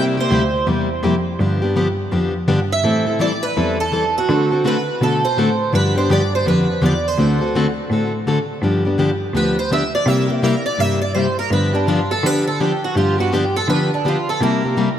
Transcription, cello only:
0, 0, Header, 1, 2, 480
1, 0, Start_track
1, 0, Tempo, 361446
1, 1853, Time_signature, 4, 2, 24, 8
1, 19899, End_track
2, 0, Start_track
2, 0, Title_t, "Cello"
2, 0, Program_c, 0, 42
2, 0, Note_on_c, 0, 48, 88
2, 312, Note_off_c, 0, 48, 0
2, 411, Note_on_c, 0, 38, 85
2, 819, Note_off_c, 0, 38, 0
2, 890, Note_on_c, 0, 40, 79
2, 1299, Note_off_c, 0, 40, 0
2, 1366, Note_on_c, 0, 41, 78
2, 1777, Note_off_c, 0, 41, 0
2, 1852, Note_on_c, 0, 43, 85
2, 2621, Note_off_c, 0, 43, 0
2, 2816, Note_on_c, 0, 41, 82
2, 3223, Note_off_c, 0, 41, 0
2, 3294, Note_on_c, 0, 43, 74
2, 3702, Note_off_c, 0, 43, 0
2, 3772, Note_on_c, 0, 45, 88
2, 4542, Note_off_c, 0, 45, 0
2, 4739, Note_on_c, 0, 40, 77
2, 5505, Note_off_c, 0, 40, 0
2, 5696, Note_on_c, 0, 50, 92
2, 6464, Note_off_c, 0, 50, 0
2, 6655, Note_on_c, 0, 47, 79
2, 7063, Note_off_c, 0, 47, 0
2, 7136, Note_on_c, 0, 45, 76
2, 7544, Note_off_c, 0, 45, 0
2, 7618, Note_on_c, 0, 43, 89
2, 8001, Note_off_c, 0, 43, 0
2, 8098, Note_on_c, 0, 43, 86
2, 8505, Note_off_c, 0, 43, 0
2, 8576, Note_on_c, 0, 41, 84
2, 8984, Note_off_c, 0, 41, 0
2, 9058, Note_on_c, 0, 40, 78
2, 9465, Note_off_c, 0, 40, 0
2, 9535, Note_on_c, 0, 38, 89
2, 10303, Note_off_c, 0, 38, 0
2, 10492, Note_on_c, 0, 45, 80
2, 11262, Note_off_c, 0, 45, 0
2, 11444, Note_on_c, 0, 43, 81
2, 12217, Note_off_c, 0, 43, 0
2, 12400, Note_on_c, 0, 38, 77
2, 13175, Note_off_c, 0, 38, 0
2, 13360, Note_on_c, 0, 48, 88
2, 14134, Note_off_c, 0, 48, 0
2, 14318, Note_on_c, 0, 43, 78
2, 15093, Note_off_c, 0, 43, 0
2, 15278, Note_on_c, 0, 43, 89
2, 16053, Note_off_c, 0, 43, 0
2, 16247, Note_on_c, 0, 50, 79
2, 17018, Note_off_c, 0, 50, 0
2, 17202, Note_on_c, 0, 43, 86
2, 17975, Note_off_c, 0, 43, 0
2, 18168, Note_on_c, 0, 50, 78
2, 18939, Note_off_c, 0, 50, 0
2, 19134, Note_on_c, 0, 48, 86
2, 19899, Note_off_c, 0, 48, 0
2, 19899, End_track
0, 0, End_of_file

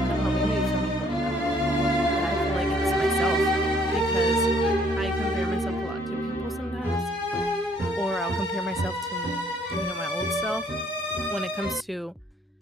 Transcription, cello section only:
0, 0, Header, 1, 2, 480
1, 0, Start_track
1, 0, Key_signature, -3, "minor"
1, 0, Tempo, 952381
1, 1506, Time_signature, 4, 2, 24, 8
1, 2462, Tempo, 964630
1, 5906, End_track
2, 0, Start_track
2, 0, Title_t, "Cello section"
2, 0, Program_c, 0, 48
2, 0, Note_on_c, 0, 65, 94
2, 63, Note_off_c, 0, 65, 0
2, 65, Note_on_c, 0, 63, 102
2, 546, Note_on_c, 0, 65, 109
2, 549, Note_off_c, 0, 63, 0
2, 1255, Note_off_c, 0, 65, 0
2, 1271, Note_on_c, 0, 67, 124
2, 1986, Note_off_c, 0, 67, 0
2, 1988, Note_on_c, 0, 70, 115
2, 2346, Note_off_c, 0, 70, 0
2, 2351, Note_on_c, 0, 68, 99
2, 2465, Note_on_c, 0, 67, 99
2, 2467, Note_off_c, 0, 68, 0
2, 2765, Note_off_c, 0, 67, 0
2, 2771, Note_on_c, 0, 68, 75
2, 2813, Note_on_c, 0, 67, 84
2, 2814, Note_off_c, 0, 68, 0
2, 2856, Note_off_c, 0, 67, 0
2, 2858, Note_on_c, 0, 65, 76
2, 2900, Note_off_c, 0, 65, 0
2, 2904, Note_on_c, 0, 67, 85
2, 2945, Note_off_c, 0, 67, 0
2, 3434, Note_on_c, 0, 68, 101
2, 3892, Note_off_c, 0, 68, 0
2, 3911, Note_on_c, 0, 70, 87
2, 4390, Note_off_c, 0, 70, 0
2, 4395, Note_on_c, 0, 71, 93
2, 4866, Note_off_c, 0, 71, 0
2, 4867, Note_on_c, 0, 74, 94
2, 5348, Note_on_c, 0, 75, 88
2, 5349, Note_off_c, 0, 74, 0
2, 5813, Note_off_c, 0, 75, 0
2, 5824, Note_on_c, 0, 72, 79
2, 5906, Note_off_c, 0, 72, 0
2, 5906, End_track
0, 0, End_of_file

